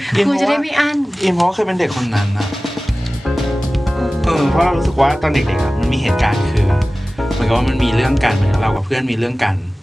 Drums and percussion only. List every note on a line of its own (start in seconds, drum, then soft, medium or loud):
1.90 snare medium
2.15 snare medium
2.40 snare medium
2.52 snare medium
2.64 snare medium
2.77 snare medium
2.89 kick loud
2.89 crash medium
2.89 muted conga soft
3.13 closed hi-hat medium
3.13 muted conga soft
3.38 snare loud
3.38 closed hi-hat medium
3.38 high conga medium
3.62 closed hi-hat medium
3.62 muted conga soft
3.62 low conga medium
3.75 kick medium
3.87 kick medium
3.87 closed hi-hat medium
3.87 muted conga soft
4.12 closed hi-hat medium
4.24 kick medium
4.36 snare loud
4.36 closed hi-hat medium
4.36 high conga medium
4.60 closed hi-hat medium
4.74 high conga medium
4.85 kick loud
4.85 closed hi-hat medium
4.85 muted conga soft
4.98 snare soft
5.10 closed hi-hat medium
5.10 muted conga soft
5.34 snare loud
5.34 closed hi-hat medium
5.34 high conga medium
5.58 snare soft
5.58 closed hi-hat medium
5.58 low conga medium
5.83 kick medium
5.83 closed hi-hat medium
5.83 muted conga soft
6.08 closed hi-hat medium
6.08 low conga medium
6.20 kick medium
6.33 snare loud
6.33 closed hi-hat medium
6.33 high conga medium
6.57 kick medium
6.57 closed hi-hat medium
6.70 high conga medium
6.82 kick loud
6.82 closed hi-hat medium
6.82 muted conga soft
6.94 snare soft
7.07 closed hi-hat medium
7.07 muted conga soft
7.31 snare loud
7.31 closed hi-hat medium
7.31 high conga medium
7.55 closed hi-hat medium
7.55 low conga medium
7.68 kick medium
7.80 kick medium
7.80 closed hi-hat medium
7.80 muted conga soft
8.05 closed hi-hat medium
8.17 kick medium
8.30 snare loud
8.30 closed hi-hat medium
8.30 high conga medium
8.54 kick medium
8.54 closed hi-hat medium
8.67 high conga medium